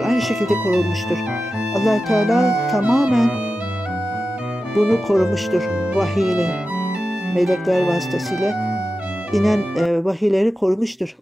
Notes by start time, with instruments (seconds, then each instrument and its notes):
Already playing: pipe organ C3 E4 C5, violin E5, oboe E5
0.21 cello B2, pipe organ B2
0.48 cello A2, pipe organ A2, violin B5, oboe B5
0.74 cello G2, pipe organ G2, violin A5, oboe A5
1.00 cello A2, pipe organ A2
1.26 cello B2, pipe organ B2, violin G5, oboe G5
1.53 cello A2, pipe organ A2 E4 C5, violin A5, oboe A5
1.78 cello C3, pipe organ C3
2.04 cello E3, pipe organ E3, oboe G5, violin G5
2.30 cello F#3, pipe organ F#3, violin F#5, oboe F#5
2.55 cello D3, pipe organ D3
2.81 cello C3, pipe organ C3, violin E5, oboe E5
3.07 cello B2, pipe organ B2 D#4 B4, violin D#5, oboe D#5
3.34 cello A2, pipe organ A2
3.60 pipe organ G2, cello G2, violin E5, oboe E5
3.86 pipe organ F#2, cello F#2, oboe F#5, violin F#5
4.12 pipe organ A2, cello A2
4.38 cello B2, pipe organ B2, oboe D#5, violin D#5
4.60 pipe organ C3 A3 E4 A4, violin D5
4.65 cello C3, oboe D5
4.89 pipe organ B2, cello B2
5.15 pipe organ G2, cello G2, violin C5, oboe C5
5.40 cello A2, pipe organ A2, violin C5, oboe C5
5.67 pipe organ F#2, cello F#2
5.92 pipe organ G2, cello G2, violin D5, oboe D5
6.14 pipe organ A3 C#4 G4, violin E5
6.18 pipe organ A2, cello A2, oboe E5
6.44 pipe organ D3, cello D3
6.67 cello F#3, pipe organ F#3, violin B5, oboe B5
6.94 pipe organ A3, cello A3, violin A5, oboe A5
7.21 cello F#3, pipe organ F#3
7.46 pipe organ E3, cello E3, violin G5, oboe G5
7.69 pipe organ A3 D4 F#4, oboe A5, violin A5
7.74 pipe organ D3, cello D3
7.99 pipe organ C3, cello C3
8.23 cello B2, pipe organ B2, oboe G5, violin G5
8.49 cello A2, pipe organ A2, oboe F#5, violin F#5
8.76 cello G2, pipe organ G2
8.99 cello F#2, pipe organ F#2, oboe E5, violin E5
9.24 cello G2, pipe organ B3 F4 G4, oboe D5, violin D5
9.28 pipe organ G2
9.54 pipe organ C3, cello C3
9.78 pipe organ E3, cello E3, oboe F5, violin F5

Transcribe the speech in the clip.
Aynı şekilde korunmuştur. allah Teala tamamen bunu korumuştur vahiyle. melekler vasıtasıyla inen e, vahiyleri korumuştur.